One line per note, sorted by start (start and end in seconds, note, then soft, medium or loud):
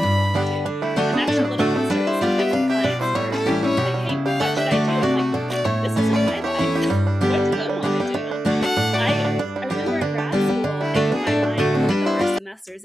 0.00 0.63 G2 loud
0.00 0.54 D5 medium
0.00 0.54 B5 loud
0.34 0.64 D3 medium
0.34 0.64 G3 medium
0.34 0.42 G3 medium
0.34 0.65 B3 medium
0.34 0.42 B3 medium
0.34 0.42 D4 medium
0.34 0.65 G4 medium
0.65 0.95 D3 medium
0.65 0.96 D4 medium
0.81 0.97 G3 medium
0.81 1.25 A3 medium
0.81 0.98 E4 medium
0.96 1.12 D3 medium
0.96 1.13 A3 medium
0.96 1.13 A3 loud
0.96 1.12 D4 medium
0.96 1.13 D4 loud
0.96 1.13 F#4 medium
0.96 1.11 F#4 loud
1.12 1.28 B3 medium
1.12 1.27 D4 medium
1.12 1.28 D4 medium
1.12 1.27 F#4 medium
1.12 1.30 G#4 medium
1.27 1.87 A2 loud
1.27 1.45 D4 medium
1.27 1.43 D4 medium
1.27 1.46 A4 loud
1.44 1.59 F#3 medium
1.44 1.60 D4 medium
1.44 1.58 D4 medium
1.58 1.75 D3 medium
1.58 1.75 A3 medium
1.58 1.76 A3 medium
1.58 1.89 D4 medium
1.58 1.75 D4 medium
1.58 1.76 F#4 medium
1.58 1.73 F#4 loud
1.75 1.90 A3 medium
1.75 1.91 C4 medium
1.75 1.90 D4 medium
1.75 1.89 F#4 medium
1.75 1.91 A4 medium
1.90 2.20 G3 medium
1.90 2.35 D4 medium
1.90 2.07 D4 medium
1.90 2.08 B4 medium
2.07 2.22 E4 medium
2.07 2.23 C5 loud
2.21 2.51 G3 medium
2.21 2.52 B3 loud
2.21 2.39 F4 medium
2.21 2.52 F4 loud
2.21 2.66 G4 medium
2.21 2.39 D5 medium
2.38 2.81 B3 medium
2.38 2.53 G4 medium
2.38 2.54 E5 loud
2.52 2.83 C3 medium
2.52 2.83 D4 medium
2.52 2.70 B4 medium
2.52 2.68 F5 loud
2.69 3.13 G4 medium
2.69 2.85 G4 medium
2.69 2.85 E5 medium
2.84 3.14 B2 medium
2.84 3.16 D4 medium
2.84 3.01 F4 medium
2.84 3.00 D5 loud
3.01 3.14 G3 medium
3.01 3.15 E4 medium
3.01 3.17 C5 loud
3.15 3.75 A2 loud
3.15 3.60 G3 medium
3.15 3.32 E4 medium
3.15 3.31 C#5 loud
3.31 3.46 C#4 medium
3.31 3.75 E4 medium
3.31 3.48 A4 medium
3.46 3.62 E3 medium
3.46 3.63 G3 medium
3.46 3.64 C#4 medium
3.46 3.63 C#4 medium
3.46 3.61 E4 loud
3.46 3.77 G4 medium
3.46 3.62 G4 medium
3.62 3.93 G3 medium
3.62 3.78 C#4 medium
3.62 3.77 E4 medium
3.62 4.06 E4 medium
3.62 4.06 C#5 loud
3.77 4.07 B2 medium
3.77 4.22 G4 medium
3.94 4.24 G3 medium
4.09 4.39 C#3 medium
4.09 4.40 E4 medium
4.26 4.40 G3 medium
4.26 4.41 G4 medium
4.26 4.41 F5 loud
4.40 4.70 D3 medium
4.40 4.88 A3 medium
4.40 4.57 A4 medium
4.40 4.55 F#5 loud
4.56 4.70 D4 medium
4.56 4.72 G4 medium
4.56 4.72 E5 loud
4.71 5.01 D3 medium
4.71 5.01 A3 loud
4.71 5.02 D4 medium
4.71 4.88 F#4 medium
4.71 5.02 F#4 medium
4.71 4.87 D5 medium
4.88 5.18 A3 medium
4.88 5.03 E4 medium
4.88 5.04 C5 medium
5.02 5.33 C3 medium
5.02 5.33 D4 medium
5.02 5.19 F#4 medium
5.02 5.18 D5 medium
5.18 5.49 A3 medium
5.18 5.33 A3 medium
5.18 5.34 F#4 medium
5.33 5.64 B2 medium
5.33 5.65 D4 medium
5.33 5.51 D4 medium
5.33 5.49 A4 medium
5.49 5.64 A3 medium
5.49 5.65 F#4 medium
5.49 5.66 D5 loud
5.64 6.25 A2 medium
5.64 6.10 A3 medium
5.64 5.96 E4 medium
5.64 5.96 C#5 medium
5.96 6.26 E3 medium
5.96 6.41 E3 medium
5.96 6.26 A3 loud
5.96 6.27 C#4 loud
5.96 6.27 E4 loud
6.12 6.56 C#4 medium
6.12 6.42 A4 medium
6.12 6.42 D5 loud
6.27 6.87 E2 loud
6.27 6.57 E4 medium
6.43 6.87 E4 medium
6.43 6.74 G4 medium
6.43 6.86 C#5 loud
6.59 6.88 E3 medium
6.59 6.89 A3 medium
6.59 6.89 C#4 medium
6.59 6.90 E4 medium
6.59 6.89 E4 medium
6.75 6.90 G4 medium
6.90 7.49 G2 medium
6.90 7.34 G3 medium
7.07 7.83 D4 medium
7.21 7.51 D3 medium
7.21 7.51 G3 loud
7.21 7.51 B3 medium
7.21 7.52 G4 medium
7.38 7.68 G3 medium
7.52 7.81 D3 loud
7.52 7.97 G4 medium
7.69 7.99 G3 medium
7.83 7.99 D3 medium
7.83 7.99 G3 medium
7.83 8.00 B3 medium
7.83 8.31 D4 medium
7.83 7.98 G4 loud
8.00 8.14 G3 medium
8.00 8.15 B3 soft
8.00 8.14 G4 medium
8.14 8.44 D3 medium
8.14 8.59 A3 medium
8.31 8.46 D4 medium
8.45 8.61 D3 medium
8.45 8.62 A3 medium
8.45 8.63 D4 medium
8.45 8.62 D4 loud
8.45 8.60 F#4 loud
8.61 8.77 D4 medium
8.61 8.77 D4 soft
8.61 8.76 F#4 medium
8.61 8.94 A4 loud
8.61 8.95 F#5 loud
8.77 9.36 A2 loud
8.77 9.08 D4 medium
8.93 9.36 A3 medium
8.93 9.40 F#4 medium
8.93 9.39 D5 loud
9.07 9.37 D3 medium
9.07 9.38 A3 medium
9.07 9.25 D4 medium
9.07 9.38 D4 medium
9.07 9.39 F#4 medium
9.25 9.39 D4 medium
9.39 9.99 G2 medium
9.39 9.84 D4 medium
9.56 9.99 G3 medium
9.70 9.86 D3 medium
9.70 9.86 G3 medium
9.70 9.87 B3 medium
9.70 10.15 G4 medium
9.70 9.85 G4 loud
9.86 10.30 B3 medium
9.86 10.02 B3 soft
9.86 10.01 G4 medium
10.01 10.31 D3 medium
10.01 10.32 D4 medium
10.18 10.61 G4 medium
10.32 10.48 D3 medium
10.32 10.49 G3 loud
10.32 10.49 B3 medium
10.32 10.63 D4 medium
10.32 10.47 G4 loud
10.48 10.64 G3 medium
10.48 10.64 B3 soft
10.48 10.63 G4 medium
10.64 10.93 D3 medium
10.64 10.95 D4 medium
10.81 10.96 G3 medium
10.81 11.24 A3 medium
10.81 10.97 E4 medium
10.94 11.11 D3 medium
10.94 11.11 A3 medium
10.94 11.12 A3 medium
10.94 11.11 D4 medium
10.94 11.12 D4 medium
10.94 11.12 F#4 medium
10.94 11.11 F#4 loud
11.12 11.27 B3 medium
11.12 11.42 D4 medium
11.12 11.27 D4 soft
11.12 11.26 F#4 medium
11.12 11.28 G#4 medium
11.27 11.86 A2 medium
11.27 11.71 A3 medium
11.27 11.43 D4 medium
11.27 11.45 A4 medium
11.43 11.59 F#3 medium
11.43 11.57 D4 medium
11.43 11.60 D4 medium
11.58 11.87 D3 medium
11.58 11.88 A3 medium
11.58 11.75 A3 medium
11.58 11.73 D4 medium
11.58 11.88 D4 medium
11.58 11.74 F#4 medium
11.58 11.88 F#4 loud
11.74 11.90 C4 medium
11.74 11.88 D4 medium
11.74 11.91 A4 medium
11.89 12.18 G3 loud
11.89 12.19 D4 medium
11.89 12.06 D4 medium
11.89 12.07 B4 medium
12.05 12.38 B3 medium
12.05 12.21 E4 medium
12.05 12.22 C5 medium
12.19 12.38 G3 medium
12.19 12.38 B3 loud
12.19 12.38 D4 medium
12.19 12.37 F4 medium
12.19 12.38 F4 medium
12.19 12.38 D5 loud